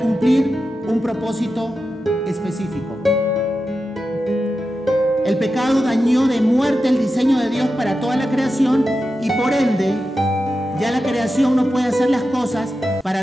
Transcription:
0.00 2.02 E3 soft
0.00 0.21 A3 soft
0.00 0.52 D#4 soft
0.00 0.18 B4 medium
0.22 0.82 A3 soft
0.22 1.09 A4 medium
0.53 1.13 D#4 soft
0.83 1.44 A3 soft
1.14 1.75 D#4 soft
1.45 2.06 A3 soft
1.76 2.05 D#4 soft
2.06 4.84 E3 soft
2.06 3.02 G#4 medium
2.38 3.04 G#3 soft
2.72 3.34 E4 soft
3.05 3.66 G#3 soft
3.05 3.93 C#5 medium
3.36 3.95 E4 soft
3.67 4.25 G#3 soft
3.96 4.57 E4 soft
3.96 4.83 B4 medium
4.26 4.87 G#3 soft
4.58 4.88 E4 soft
4.87 7.50 D#3 soft
4.87 6.16 C5 medium
5.17 6.36 D#4 soft
5.46 6.79 A3 soft
5.76 6.05 F#4 soft
6.05 6.63 A4 soft
6.20 6.63 B4 medium
6.36 6.94 F#4 soft
6.64 7.54 A4 soft
6.64 7.50 C5 medium
6.95 7.54 F#4 soft
7.25 7.54 D#4 soft
7.55 10.12 D3 soft
7.55 8.81 D5 medium
7.85 9.14 D4 soft
8.14 9.43 A3 soft
8.44 9.00 F#4 soft
8.73 9.28 A4 soft
8.86 9.27 E5 medium
9.02 9.58 F#4 soft
9.29 10.16 A4 soft
9.29 10.12 F#5 medium
9.59 10.17 F#4 soft
9.88 10.17 D4 soft
10.17 12.78 G2 soft
10.17 11.02 G5 medium
10.46 11.78 D3 soft
10.77 12.08 B3 soft
11.05 11.63 D4 soft
11.05 11.89 D5 medium
11.35 11.91 B4 soft
11.64 12.20 D4 soft
11.92 12.82 B4 soft
12.21 12.82 D4 soft
12.51 12.82 D3 soft
12.82 13.01 G2 soft
12.82 13.01 E5 medium

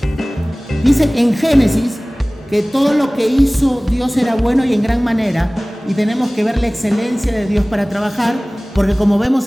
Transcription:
0.03 0.15 D2 medium
0.03 0.13 D4 medium
0.03 0.13 G4 medium
0.03 0.12 C5 medium
0.03 kick loud
0.03 closed hi-hat medium
0.18 0.32 D4 medium
0.18 0.32 G4 medium
0.18 0.33 C5 loud
0.18 snare medium
0.18 closed hi-hat medium
0.37 0.49 E2 medium
0.52 muted clean electric guitar stroke soft
0.52 open hi-hat medium
0.69 0.82 D2 medium
0.69 0.80 D4 soft
0.69 0.80 G4 medium
0.69 0.79 C5 medium
0.69 closed hi-hat medium
0.86 1.09 A1 loud
0.86 1.09 D4 loud
0.86 1.09 G4 loud
0.86 1.10 C5 medium
0.86 kick loud
0.86 snare loud
0.86 crash medium
1.53 1.76 A1 loud
1.53 1.77 D4 loud
1.53 1.77 G4 loud
1.53 1.76 C5 loud
1.53 kick medium
1.53 snare loud
1.53 crash medium
2.20 kick loud
2.20 closed hi-hat medium
2.54 closed hi-hat medium
2.72 closed hi-hat soft
2.86 snare medium
2.86 closed hi-hat medium
3.20 closed hi-hat medium
3.39 kick medium
3.39 closed hi-hat soft
3.54 kick medium
3.54 closed hi-hat medium
3.88 kick medium
3.88 closed hi-hat medium
4.06 closed hi-hat soft
4.21 snare medium
4.21 closed hi-hat medium
4.39 kick loud
4.55 closed hi-hat medium
4.73 closed hi-hat soft
4.89 kick loud
4.89 closed hi-hat medium
5.07 closed hi-hat soft
5.23 closed hi-hat medium
5.40 kick medium
5.40 closed hi-hat soft
5.56 snare medium
5.56 closed hi-hat medium
5.74 closed hi-hat soft
5.89 closed hi-hat medium
6.08 closed hi-hat soft
6.23 closed hi-hat medium
6.41 closed hi-hat soft
6.56 kick medium
6.56 closed hi-hat medium
6.75 closed hi-hat soft
6.90 snare loud
6.90 closed hi-hat medium
7.23 kick loud
7.23 closed hi-hat medium
7.41 closed hi-hat soft
7.57 kick medium
7.57 closed hi-hat medium
7.75 closed hi-hat soft
7.91 closed hi-hat medium
8.09 closed hi-hat medium
8.24 snare medium
8.24 closed hi-hat medium
8.57 closed hi-hat medium
8.76 kick medium
8.76 closed hi-hat medium
8.91 kick medium
8.91 closed hi-hat medium

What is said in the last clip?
Dice en Génesis que todo lo que hizo Dios era bueno y en gran manera, y tenemos que ver la excelencia de Dios para trabajar, porque como vemos